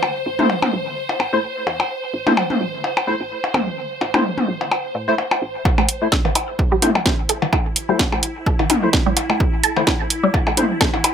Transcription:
Already playing: synth drone C5
0.03 percussion blips
0.26 fm bass A1
0.39 synth stab A3 E4 C5, mid tom
0.50 percussion blips
0.62 mid tom, percussion blips
0.73 fm bass A1
1.09 percussion blips
1.20 fm bass A1, percussion blips
1.33 fm bass A1, synth stab A3 E4 C5
1.67 fm bass E2, percussion blips
1.80 percussion blips
2.14 fm bass A1
2.27 synth stab A3 E4 C5, mid tom, percussion blips
2.37 percussion blips
2.50 mid tom
2.61 fm bass A1
2.84 percussion blips
2.97 percussion blips
3.07 fm bass A1, synth stab A3 E4 C5
3.20 fm bass A1
3.44 percussion blips
3.54 fm bass E2, mid tom, percussion blips
4.01 fm bass A1, percussion blips
4.14 synth stab A3 E4 C5, mid tom, percussion blips
4.38 mid tom
4.48 fm bass A1
4.61 percussion blips
4.71 percussion blips
4.95 fm bass A2
5.08 fm bass A1, synth stab A3 E4 C5
5.18 percussion blips
5.31 percussion blips
5.42 fm bass A1
5.65 synth drone E4, kick, percussion blips
5.78 synth arpeggio sound A3, percussion blips
5.89 open hi-hat
6.02 synth stab A3 E4 C5
6.12 synth arpeggio sound A4, kick, snare
6.25 synth arpeggio sound E3, percussion blips
6.35 synth arpeggio sound E4, open hi-hat, percussion blips
6.59 kick
6.72 synth arpeggio sound G3
6.82 synth stab A3 E4 C5, mid tom, open hi-hat, percussion blips
6.95 synth arpeggio sound A3, percussion blips
7.06 kick, snare
7.29 synth arpeggio sound A4, open hi-hat
7.42 synth arpeggio sound E3, percussion blips
7.53 synth arpeggio sound E4, kick, percussion blips
7.76 open hi-hat
7.89 synth arpeggio sound G3, synth stab A3 E4 C5
7.99 kick, snare, percussion blips
8.12 synth arpeggio sound A3, percussion blips
8.23 open hi-hat
8.46 synth arpeggio sound A4, kick
8.59 synth arpeggio sound E3, percussion blips
8.70 synth arpeggio sound E4, mid tom, open hi-hat, percussion blips
8.83 synth stab A3 E4 C5
8.93 kick, snare
9.06 synth arpeggio sound G3
9.17 open hi-hat, percussion blips
9.30 synth arpeggio sound A3, percussion blips
9.40 kick
9.63 synth arpeggio sound A4, open hi-hat
9.77 synth arpeggio sound E3, synth stab A3 E4 C5, percussion blips
9.87 synth arpeggio sound E4, kick, snare, percussion blips
10.10 open hi-hat
10.23 synth arpeggio sound G3
10.34 kick, percussion blips
10.47 synth arpeggio sound A3, percussion blips
10.57 synth stab A3 E4 C5, mid tom, open hi-hat
10.81 synth arpeggio sound A4, kick, snare
10.94 synth arpeggio sound E3, percussion blips
11.04 synth arpeggio sound E4, open hi-hat, percussion blips

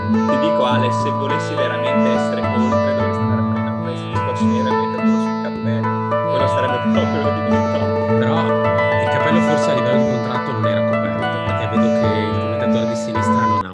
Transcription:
Already playing: tanpura A2 E3 A3, santur A4 B4 D5 E5
0.01 tabla ge
0.08 tanpura A3
0.14 santur A4, tabla na
0.28 santur D5
0.43 tabla na
0.70 tanpura A2, tabla te
0.86 tabla te
1.00 tabla ke
1.15 tabla te
1.29 tanpura E3, santur B4, tabla na
1.57 santur D5, tabla na
1.86 santur E5, tabla na
1.94 tanpura A3
2.15 santur F#5, tabla ke
2.43 santur E5, tabla na, tabla ge
2.54 tanpura A3
2.72 santur D5, tabla ge
3.00 santur A4, tabla na, tabla ge
3.17 tanpura A2
3.28 tabla ge
3.56 tabla na
3.78 tanpura E3
3.85 tabla na
4.13 santur B4, tabla na, tabla ge
4.39 tanpura A3, tabla ge
4.70 santur A4, tabla na
4.98 santur E5, tabla na
5.02 tanpura A3
5.26 tabla na
5.56 tabla ke
5.62 tanpura A2
5.83 santur B4, tabla na
6.11 santur D5, tabla na
6.24 tanpura E3
6.39 santur E5, tabla na, tabla ge
6.68 santur F#5, tabla te
6.84 tanpura A3
6.94 santur E5, tabla na, tabla ge
7.24 santur D5, tabla ge
7.46 tanpura A3
7.51 santur A4, tabla na, tabla ge
7.58 santur A4
7.66 santur A4
7.74 santur A4
7.81 santur A4, tabla ge
7.88 santur A4
7.96 santur A4
8.01 santur A4
8.07 tanpura A2, santur A4, tabla na
8.18 santur A4
8.36 santur B4, tabla na
8.49 santur D5
8.64 tanpura E3, santur E5, tabla na, tabla ge
8.78 santur B5
8.92 santur A5, tabla ge
9.06 santur F#5
9.20 santur E5, tabla na
9.30 tanpura A3, santur D5 E5
9.47 santur F#5, tabla na
9.63 santur E5
9.77 santur D5, tabla te
9.92 tanpura A3, santur A4, tabla te
10.06 tabla ke
10.20 tabla te
10.34 santur B4, tabla na
10.53 tanpura A2
10.63 santur D5, tabla na
10.91 santur E5, tabla te
11.05 tabla te
11.14 tanpura E3
11.19 santur F#5, tabla ke
11.33 tabla te
11.47 santur E5, tabla na, tabla ge
11.74 tanpura A3, santur D5, tabla te
12.04 tanpura E3, santur A4, tabla na, tabla ge
12.32 tabla ge
12.60 tabla na
12.65 tanpura A3
12.88 tabla na
13.15 santur B4, tabla na, tabla ge
13.23 tanpura A3, santur B4
13.30 santur B4
13.37 santur B4
13.42 santur B4, tabla ge
13.49 santur B4
13.57 santur B4

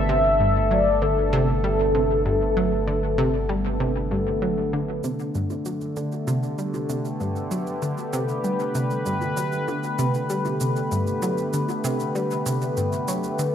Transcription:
Already playing: sub bass G1, analog synth pad D3 A3 B3 A4 E5
0.09 synth arpeggio sound C3, soft synth lead E5
0.40 synth arpeggio sound G2
0.71 synth arpeggio sound F#3, soft synth lead D5
1.02 synth arpeggio sound D3, soft synth lead A4
1.33 synth arpeggio sound C3
1.64 synth arpeggio sound G3
1.95 synth arpeggio sound C3
2.26 synth arpeggio sound G2
2.57 synth arpeggio sound F#3
2.87 synth arpeggio sound D3
3.18 synth arpeggio sound C3
3.49 synth arpeggio sound G3
3.80 synth arpeggio sound C3
4.11 synth arpeggio sound G2
4.42 synth arpeggio sound F#3
4.73 synth arpeggio sound D3
5.04 synth arpeggio sound C3, analog synth pad D3, cabasa
5.11 analog synth pad A3
5.19 cabasa
5.35 synth arpeggio sound G2, cabasa
5.47 analog synth pad B3, low bongo, cabasa
5.65 synth arpeggio sound F#3, cabasa
5.77 analog synth pad G4
5.81 cabasa
5.96 synth arpeggio sound D3, cabasa
6.12 cabasa
6.27 synth arpeggio sound C3, low bongo, cabasa
6.43 cabasa
6.58 synth arpeggio sound G3, cabasa
6.67 analog synth pad B4
6.74 low bongo, cabasa
6.89 synth arpeggio sound C3, cabasa
7.05 cabasa
7.20 synth arpeggio sound G2, cabasa
7.36 cabasa
7.51 synth arpeggio sound F#3, cabasa
7.67 cabasa
7.82 synth arpeggio sound D3, cabasa
7.98 cabasa
8.13 synth arpeggio sound C3, cabasa
8.29 cabasa
8.44 synth arpeggio sound G3, cabasa
8.59 cabasa
8.75 synth arpeggio sound C3, cabasa
8.90 cabasa
9.06 synth arpeggio sound G2, cabasa
9.21 low bongo, cabasa
9.37 synth arpeggio sound F#3, cabasa
9.52 cabasa
9.68 synth arpeggio sound D3, low bongo, cabasa
9.83 cabasa
9.99 synth arpeggio sound C3, cabasa
10.14 cabasa
10.30 synth arpeggio sound G3, cabasa
10.45 low bongo, cabasa
10.61 synth arpeggio sound C3, cabasa
10.76 cabasa
10.92 synth arpeggio sound G2, cabasa
11.07 cabasa
11.22 synth arpeggio sound F#3, low bongo, cabasa
11.38 cabasa
11.53 synth arpeggio sound D3, cabasa
11.69 low bongo, cabasa
11.84 synth arpeggio sound C3, cabasa
12.00 cabasa
12.15 synth arpeggio sound G3, cabasa
12.31 cabasa
12.46 synth arpeggio sound C3, cabasa
12.62 cabasa
12.77 synth arpeggio sound G2, cabasa
12.93 cabasa
13.08 synth arpeggio sound F#3, cabasa
13.24 cabasa
13.39 synth arpeggio sound D3, cabasa

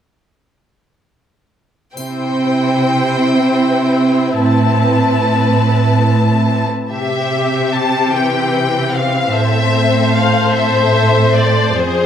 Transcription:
1.96 cello section C3, viola section C4 E4, violin section C5 G5, triangle
4.40 cello section A2, violin section B4 A5
6.91 cello section C3, violin section C4 G4 E5, viola section G4
7.73 violin section A5
8.13 viola section E3, violin section G5
8.94 violin section F5
9.34 cello section A2, violin section A4 E5, viola section C5
10.15 violin section F5
10.54 violin section E5
11.35 violin section D5
11.76 cello section F2, violin section C4 G#4 C5, viola section G#4

